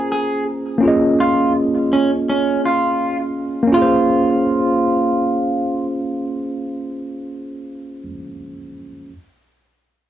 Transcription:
Already playing: A#3 C#4 F4 G#4 C5
0.12 G#4
0.78 A#3 C#4
0.83 F4 G#4
0.88 D#5
1.20 F4
1.93 C#4
2.29 C#4
2.66 F4
3.63 A#3
3.67 C#4
3.72 F4
3.77 G#4
3.82 C5

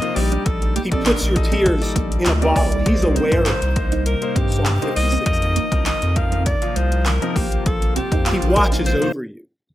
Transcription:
Already playing: C3 F3 A#3 F4 D#5
0.02 A#3 D#4 F4 C5, closed hi-hat
0.16 A#1 A#2 G3 D#4 G4 D5, muted clean electric guitar stroke, open hi-hat
0.32 D4, closed hi-hat
0.46 A#1 A4, kick, closed hi-hat
0.62 muted clean electric guitar stroke, closed hi-hat
0.76 A#3 G4, closed hi-hat
0.92 A#1 G3 C4 D#4 A4 D5, kick, closed hi-hat
1.06 D4 A#4, snare, clap, closed hi-hat
1.22 A#1, closed hi-hat
1.36 G3 D#4 A4 D#5, muted clean electric guitar stroke, kick, closed hi-hat
1.52 C4, closed hi-hat
1.66 kick, closed hi-hat
1.82 G3 D#4 D5, closed hi-hat
1.96 A#1 A#3, kick, closed hi-hat
2.12 closed hi-hat
2.26 D2, muted clean electric guitar stroke, snare, clap, closed hi-hat
2.42 G3 C4 D#4 D5, closed hi-hat
2.56 C2 A#3 D5, kick, open hi-hat
2.72 closed hi-hat
2.86 C2 C3 A#3 D#4 C5, kick, closed hi-hat
3.02 muted clean electric guitar stroke, closed hi-hat
3.16 C4 C5, closed hi-hat
3.32 G2 A#3 D#4 C5, kick, closed hi-hat
3.46 F4, snare, clap, closed hi-hat
3.62 C2, closed hi-hat
3.76 A#3 D#4 C5, muted clean electric guitar stroke, kick, closed hi-hat
3.92 D#4, closed hi-hat
4.06 A#4, closed hi-hat
4.22 A#3 D#4 C5, closed hi-hat
4.36 G2 C4 G4, kick, closed hi-hat
4.52 closed hi-hat
4.66 snare, clap, closed hi-hat
4.82 A#3 D#4 C5, closed hi-hat
4.96 C2 D#5, muted clean electric guitar stroke, open hi-hat
5.12 C4, closed hi-hat
5.26 F2 F3 D#4 A#4 D#5, kick, closed hi-hat
5.42 muted clean electric guitar stroke, closed hi-hat
5.56 A#3, closed hi-hat
5.72 C2 F3 C4 D#4 A#4, kick, closed hi-hat
5.86 D#4 D#5, snare, clap, closed hi-hat
6.02 F2, closed hi-hat
6.16 F3 D#4 A#4 F5, muted clean electric guitar stroke, kick, closed hi-hat
6.32 C4, closed hi-hat
6.46 D5, kick, closed hi-hat
6.62 F3 D#4 F4, closed hi-hat
6.76 C2 A#3 C5, closed hi-hat
6.92 closed hi-hat
7.06 A#4, muted clean electric guitar stroke, snare, clap, closed hi-hat
7.22 F3 C4 D#4 A#4, closed hi-hat
7.36 A#1 C3 A#3 F4 G4 C5, kick, open hi-hat
7.52 closed hi-hat
7.66 A#1 A4, kick, closed hi-hat
7.82 muted clean electric guitar stroke, closed hi-hat
7.96 C4 G4, closed hi-hat
8.12 F2 A#3 D#4 F4 C5, kick, closed hi-hat
8.26 F4, snare, clap, closed hi-hat
8.42 A#1, closed hi-hat
8.56 A#3 F4 A#4 C5, muted clean electric guitar stroke, kick, closed hi-hat
8.72 D#4, closed hi-hat
8.86 C5, closed hi-hat
9.02 A#3 F4 C5, closed hi-hat

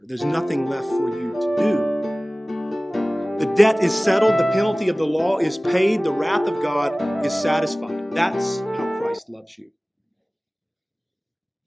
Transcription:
0.19 F3 C4 F4 A4
0.48 A4
0.55 G4
0.66 F3 C4 F4 A4
0.89 C4 F4 A4
0.98 A4
1.11 F3 C4 F4 A4
1.34 C4 F4 A4 D5
1.57 D3 A3 D4 F#4 A4
2.02 A3 D4 F#4 A4
2.48 A3 D4 F#4 A4
2.71 D4 F#4 A4
2.90 G2 D3 G3 A#3 D4 F4
2.95 G4
3.26 G4
3.38 G3 A#3 D4 G4
3.71 A4
3.82 G3 A#3 D4 G4
4.04 G3 A#3 D4 G4 E5
4.27 C3 G3 C4 E4 G4
4.73 G3 C4 E4 G4
4.95 C4 E4 G4
5.18 G3 C4 E4 G4
5.41 C4 E4 G4
5.64 D3 F3 D4 F4 A4
5.99 G4
6.08 F3 D4 F4 A4
6.32 D4 F4 A4
6.43 A4
6.54 F3 D4 F4 A4
6.75 D5
6.83 E5
6.91 D5
6.98 G2 D3 G3 A#3 D4 G4 E5
7.05 D5
7.15 E5
7.22 D5
7.29 E5
7.41 G3 A#3 D4 D5
7.45 G4
7.67 G3 A#3 D4 G4
7.87 G3 A#3 D4 G4
8.11 G3 A#3 D4 G4
8.33 C3 G3 A#3 E4 G4
8.66 A4
8.77 G3 A#3 E4 G4
9.00 A#4

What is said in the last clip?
There's nothing left for you to do. The debt is settled, the penalty of the law is paid, the wrath of God is satisfied. That's how Christ loves you.